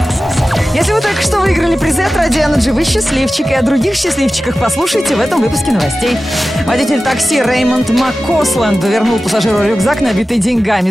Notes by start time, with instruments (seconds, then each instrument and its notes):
Already playing: 808-style bass E2, violin section F#5
0.05 closed hi-hat
0.15 808-style bass C#3, violin section E5, closed hi-hat
0.26 808-style bass E2
0.37 808-style bass G#2, kick, clap
0.48 closed hi-hat
0.59 violin section D#5
0.81 808-style bass C#3, kick, closed hi-hat
0.92 violin section C#5
1.02 clap, closed hi-hat
1.24 808-style bass C#2, kick
1.45 808-style bass F#1, violin section C5, kick, closed hi-hat
1.68 violin section C#5
1.78 closed hi-hat
1.89 808-style bass F#2, violin section F#5, closed hi-hat
2.11 808-style bass F#1
2.22 closed hi-hat
2.33 violin section E5, clap, closed hi-hat
2.55 808-style bass F#1, kick, closed hi-hat
2.62 violin section D#5, closed hi-hat
2.69 closed hi-hat
2.76 violin section C#5
2.87 808-style bass F#1, kick
2.98 violin section D#5, closed hi-hat
3.20 violin section C#5
3.42 violin section E5
3.64 violin section D#5
4.06 violin section C#5
4.40 violin section C5
4.51 violin section C#5
4.91 grand piano G#3 C#4 D#4 E4, violin section C#5, closed hi-hat
4.96 grand piano G#4
5.16 violin section D#5
5.26 closed hi-hat
5.37 violin section G#5, closed hi-hat
5.56 grand piano G#3 C#4 D#4 E4
5.62 grand piano G#4
5.70 closed hi-hat
5.81 violin section F#5, clap, closed hi-hat
6.00 grand piano G#3 C#4 D#4 E4, closed hi-hat
6.05 grand piano G#4
6.10 violin section E5, closed hi-hat
6.17 closed hi-hat
6.24 violin section D#5
6.46 violin section E5, closed hi-hat
6.65 grand piano G#3 C#4 D#4 E4, violin section D#5, closed hi-hat
6.70 grand piano G#4
6.90 violin section F#5
7.00 closed hi-hat
7.11 violin section E5, closed hi-hat
7.30 grand piano G#3 C#4 D#4 E4, clap
7.36 grand piano G#4
7.44 closed hi-hat
7.55 violin section D#5
7.76 closed hi-hat
7.87 violin section C#5
7.98 clap, closed hi-hat
8.17 grand piano G#3 C#4 D#4 E4
8.22 grand piano G#4
8.39 grand piano F#3 A3 C#4 F#4, violin section C5, closed hi-hat
8.44 grand piano A4
8.63 violin section C#5
8.74 closed hi-hat
8.85 violin section F#5, closed hi-hat
9.04 grand piano F#3 A3 C#4 F#4
9.09 grand piano A4
9.18 closed hi-hat
9.28 violin section E5, clap, closed hi-hat
9.48 grand piano F#3 A3 C#4 F#4, closed hi-hat
9.53 grand piano C5
9.58 violin section D#5, closed hi-hat
9.65 closed hi-hat
9.72 violin section C#5
9.94 violin section D#5, closed hi-hat
10.13 grand piano F#3 A3 C#4 F#4, violin section C#5
10.18 grand piano A4